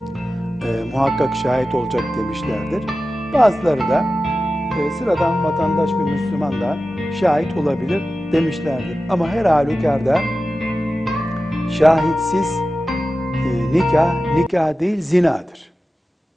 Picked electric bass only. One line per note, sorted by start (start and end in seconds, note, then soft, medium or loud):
0.00 0.10 D2 medium
0.15 0.55 A#1 loud
0.61 1.01 A#1 medium
1.06 1.46 A#1 medium
1.51 1.92 A#1 medium
1.97 2.37 D2 loud
2.43 2.83 D2 medium
2.88 3.28 D2 medium
3.34 3.74 D2 medium
3.80 4.19 D2 loud
4.25 4.65 D2 loud
4.70 5.10 D2 medium
5.16 5.56 F1 medium
5.61 6.01 G1 loud
6.06 6.46 G1 loud
6.52 6.92 G1 medium
6.97 7.37 G1 medium
7.43 7.83 G1 loud
7.88 8.28 G1 loud
8.34 8.74 G1 medium
8.79 9.19 A1 loud
9.25 9.65 A#1 loud
9.70 10.10 A#1 loud
10.15 10.55 A#1 loud
10.61 11.01 A#1 medium
11.06 11.46 A#1 loud
11.51 11.92 A#1 medium
11.96 12.37 A#1 loud
12.42 12.82 A#1 medium
12.88 13.28 C2 loud
13.34 13.74 C2 loud
13.79 14.19 C2 loud
14.25 14.46 C2 medium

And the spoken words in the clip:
e, muhakkak şahit olacak demişlerdir. Bazıları da e, sıradan vatandaş bir Müslüman da şahit olabilir demişlerdir. Ama her halükarda şahitsiz e, nikah, nikah değil zinadır.